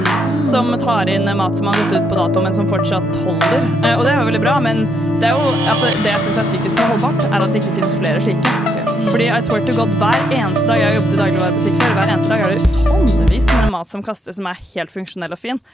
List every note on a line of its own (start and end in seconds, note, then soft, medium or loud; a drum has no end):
0.00 5.90 A2 medium
0.00 5.90 E3 medium
0.00 2.55 G#3 medium
0.00 2.54 C#4 medium
0.00 5.89 E4 medium
0.00 downlifter medium
0.07 0.46 E5 medium
0.07 clap loud
0.48 0.68 D5 medium
0.69 0.89 C#5 medium
1.11 1.31 D5 medium
1.74 clap loud
1.95 2.15 E5 medium
2.16 2.36 D5 medium
2.36 2.56 C#5 medium
2.58 5.90 D3 medium
2.58 5.90 D4 medium
2.79 2.99 D5 medium
3.42 3.81 E5 loud
3.42 clap loud
3.84 4.04 D5 medium
4.05 4.25 C#5 medium
4.46 4.66 D5 medium
5.10 reverse cymbal medium
5.30 5.70 E5 medium
5.72 5.92 D5 medium
5.93 9.26 C#3 medium
5.93 13.69 E3 medium
5.93 9.26 G#3 medium
5.93 9.26 A3 medium
5.93 13.69 E4 medium
5.93 crash medium
5.93 downlifter medium
6.14 6.34 D5 medium
6.14 closed hi-hat medium
6.35 closed hi-hat medium
6.78 7.17 E5 medium
6.78 clap loud
6.78 closed hi-hat medium
6.98 closed hi-hat medium
7.19 7.39 D5 medium
7.19 closed hi-hat medium
7.40 7.60 C#5 medium
7.40 closed hi-hat medium
7.61 closed hi-hat medium
7.82 8.02 D5 medium
7.82 closed hi-hat medium
8.03 closed hi-hat medium
8.45 clap loud
8.45 closed hi-hat medium
8.66 8.86 E5 medium
8.66 closed hi-hat medium
8.87 9.07 D5 medium
8.87 closed hi-hat medium
9.07 9.28 C#5 medium
9.07 closed hi-hat medium
9.29 12.61 A2 medium
9.29 12.61 D3 medium
9.29 12.61 D4 medium
9.29 closed hi-hat medium
9.50 9.70 D5 medium
9.50 closed hi-hat medium
9.71 closed hi-hat medium
10.13 10.53 E5 loud
10.13 clap loud
10.13 closed hi-hat medium
10.34 closed hi-hat medium
10.55 10.75 D5 medium
10.55 closed hi-hat medium
10.76 10.96 C#5 medium
10.76 closed hi-hat medium
10.97 closed hi-hat medium
11.18 11.38 D5 medium
11.18 closed hi-hat medium
11.39 closed hi-hat medium
11.60 open hi-hat medium
11.81 clap loud
11.81 closed hi-hat medium
12.01 12.41 E5 medium
12.01 closed hi-hat medium
12.23 closed hi-hat medium
12.43 12.63 D5 medium
12.43 closed hi-hat medium
12.51 closed hi-hat medium
12.58 closed hi-hat medium
12.65 13.25 A1 loud
12.65 13.69 C#3 medium
12.65 13.69 G#3 medium
12.65 13.69 A3 medium
12.65 kick loud
12.65 closed hi-hat medium
12.86 13.06 D5 medium
12.86 closed hi-hat medium
13.07 closed hi-hat medium
13.28 13.68 A1 loud
13.28 kick loud
13.49 13.69 E5 medium
13.49 clap loud
13.49 closed hi-hat medium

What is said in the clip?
Mm. Mm. Som tar inn mat som har gått ut på dato, men som fortsatt holder. Eh, og det er jo veldig bra, men det, er jo, altså, det jeg syns er sykest med holdbart, er at det ikke finnes flere slike. Mm. Fordi I swear to God, hver eneste dag jeg har jobbet i dagligvarebutikk før, hver eneste dag er det tonnevis med mat som kastes som er helt funksjonell og fin.